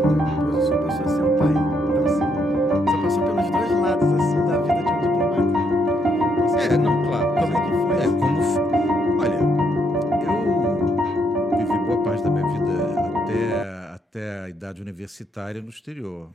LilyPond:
<<
  \new Staff \with { instrumentName = "Upright piano" } { \time 4/4 \key g \phrygian \tempo 4 = 89 << { r1 | r16 bes''8 r2. r16 | r1 | r1 |
r1 | } \\ { <d' c''>16 g''16 d'16 c''16 d''16 g''16 d'16 c''16 d'16 g''16 d'16 c''16 d''16 g''16 d'16 c''16 | d''8 f'16 d''16 f''16 bes''16 f'16 d''16 f'16 bes''16 f'16 d''16 f''16 bes''16 f'16 d''16 | f'16 bes''16 f'16 d''16 f''16 bes''16 f'16 d''16 f'16 bes''16 f'16 d''16 f''16 bes''16 f'16 d''16 | f'16 bes''16 f'16 d''16 f''16 bes''16 f'16 d''16 f'16 bes''16 f'16 d''16 f''16 bes''16 f'16 d''16 |
f'16 bes''16 f'16 d''16 f''16 bes''16 f'16 d''16 f'16 bes''16 f'16 d''16 f''16 bes''16 f'16 d''16 | } >> }
  \new Staff \with { instrumentName = "Upright piano" } { \clef bass \time 4/4 \key g \phrygian ees,2 ees,2 | g,2 d4 r4 | g,4 ees'8 r8 d4 r4 | g,4 ees'8 r8 d4 r4 |
g,4 ees'8 r8 d4 r4 | }
>>